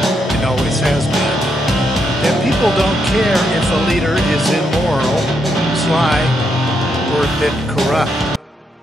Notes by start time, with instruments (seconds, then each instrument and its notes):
0.03 snare, ride
0.29 picked electric bass D1, distorted electric guitar D2 A2, kick, ride
0.57 picked electric bass D1, distorted electric guitar D2 A2, kick, ride
0.84 picked electric bass D1, distorted electric guitar D2 A2, kick, ride
1.10 picked electric bass D1, distorted electric guitar D2 A2 D3, snare, ride
1.41 ride
1.67 picked electric bass C2, distorted electric guitar C3 G3 C4, kick, ride
1.94 picked electric bass D1, distorted electric guitar D2 A2 D3, kick, ride
2.23 picked electric bass D1, distorted electric guitar D2 A2, snare, ride
2.49 picked electric bass G1, distorted electric guitar G2 D3 G3, kick, ride
2.78 picked electric bass D1, distorted electric guitar D2 A2 D3, kick, ride
3.05 picked electric bass G1, distorted electric guitar G2 D3 G3, kick, ride
3.32 picked electric bass A1, distorted electric guitar A2 E3 A3, snare, ride
3.59 picked electric bass C2, distorted electric guitar C3 G3 C4, kick
3.63 ride
3.87 picked electric bass D1, distorted electric guitar D2 A2, kick, ride
4.15 picked electric bass G1, distorted electric guitar G2 D3 G3, kick, ride
4.45 snare, ride
4.71 picked electric bass D1, distorted electric guitar D2 A2, kick, ride
4.99 picked electric bass D1, distorted electric guitar D2 A2, snare
5.16 snare
5.28 picked electric bass D1, distorted electric guitar D2 A2
5.44 snare
5.55 picked electric bass D1, distorted electric guitar D2 A2 D3, high tom
5.85 high tom
5.98 mid tom
6.09 picked electric bass F1, distorted electric guitar F2 C3 F3, kick
6.26 mid tom
6.40 mid tom
6.67 mid tom
6.81 floor tom
6.94 floor tom
7.08 floor tom
7.22 picked electric bass D1, distorted electric guitar D2 A2 D3, kick, open hi-hat
7.51 picked electric bass D1, distorted electric guitar D2 A2
7.78 picked electric bass D1, distorted electric guitar D2 A2, snare, open hi-hat
8.07 picked electric bass D1, distorted electric guitar D2 A2 D3
8.21 kick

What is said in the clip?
and always has been, that people don't care if a leader is immoral, sly, or a bit corrupt.